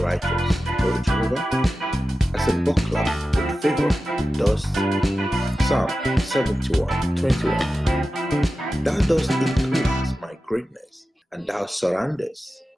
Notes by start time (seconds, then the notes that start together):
Already playing: G1
0.10 muted clean electric guitar stroke, closed hi-hat
0.22 F1 D4 F4 B4, closed hi-hat
0.38 D4 F4 B4, closed hi-hat
0.50 E1, muted clean electric guitar stroke, kick, snare
0.66 D4 F4 B4, closed hi-hat
0.79 B1 D4 F4 B4, kick, open hi-hat
0.95 muted clean electric guitar stroke, closed hi-hat
1.07 C2 E4 G4 B4, kick, closed hi-hat
1.23 muted clean electric guitar stroke, closed hi-hat
1.35 E4 G4 B4, closed hi-hat
1.51 C3 E4 G4 B4, closed hi-hat
1.64 muted clean electric guitar stroke, kick, snare
1.80 E4 G4 B4
1.93 C2, muted clean electric guitar stroke, closed hi-hat
2.09 muted clean electric guitar stroke, closed hi-hat
2.21 F1, muted clean electric guitar stroke, kick, closed hi-hat
2.37 F1 C4 E4 A4
2.49 F2, muted clean electric guitar stroke, closed hi-hat
2.66 muted clean electric guitar stroke, closed hi-hat
2.77 A1, muted clean electric guitar stroke, kick, snare
2.92 E4 A4, closed hi-hat
2.97 C4
3.05 D2, muted clean electric guitar stroke, open hi-hat
3.21 muted clean electric guitar stroke, closed hi-hat
3.33 F3 C4, kick, closed hi-hat
3.37 E4
3.51 muted clean electric guitar stroke
3.62 F3 C4 E4, closed hi-hat
3.77 D3 F3 C4 E4, closed hi-hat
3.90 muted clean electric guitar stroke, kick, snare
4.05 F3 C4 E4, closed hi-hat
4.18 D2, muted clean electric guitar stroke, closed hi-hat
4.34 muted clean electric guitar stroke, closed hi-hat
4.46 G1, muted clean electric guitar stroke, kick, closed hi-hat
4.64 G1, muted clean electric guitar stroke
4.74 G2 D4 F4 B4, closed hi-hat
4.91 D4 F4 B4, closed hi-hat
5.03 G2, muted clean electric guitar stroke, kick, snare
5.18 D4 F4 B4
5.30 B1 D4 F4 B4, open hi-hat
5.46 muted clean electric guitar stroke, closed hi-hat
5.58 C2 C4 E4 B4, kick, closed hi-hat
5.74 muted clean electric guitar stroke
5.87 C4 E4 B4, closed hi-hat
6.03 C3 C4 E4 B4, closed hi-hat
6.14 muted clean electric guitar stroke, kick, snare
6.31 C4 E4 B4
6.44 C2, muted clean electric guitar stroke, closed hi-hat
6.60 muted clean electric guitar stroke, closed hi-hat
6.73 F1, muted clean electric guitar stroke, kick, closed hi-hat
6.88 F1 C4 E4 A4, snare
7.01 F2, muted clean electric guitar stroke, closed hi-hat
7.17 muted clean electric guitar stroke, closed hi-hat
7.29 A1, muted clean electric guitar stroke, kick, snare
7.45 C4 E4 A4
7.57 D2, muted clean electric guitar stroke, open hi-hat
7.74 muted clean electric guitar stroke, closed hi-hat
7.85 F3 C4 E4, kick, closed hi-hat
8.01 muted clean electric guitar stroke, closed hi-hat
8.13 F3 C4 E4, closed hi-hat
8.30 D3 F3 C4 E4, closed hi-hat
8.43 muted clean electric guitar stroke, kick, snare
8.58 F3 C4 E4
8.72 D2, muted clean electric guitar stroke, closed hi-hat
8.88 muted clean electric guitar stroke, closed hi-hat
9.00 C2, muted clean electric guitar stroke, kick, snare
9.16 C2, muted clean electric guitar stroke, snare
9.28 C3 G3 B3 E4, snare
9.45 G3 B3 E4, snare
9.57 C3, muted clean electric guitar stroke, kick, snare
9.72 G3 B3 E4, snare
9.84 C2 G3 B3 E4, kick, crash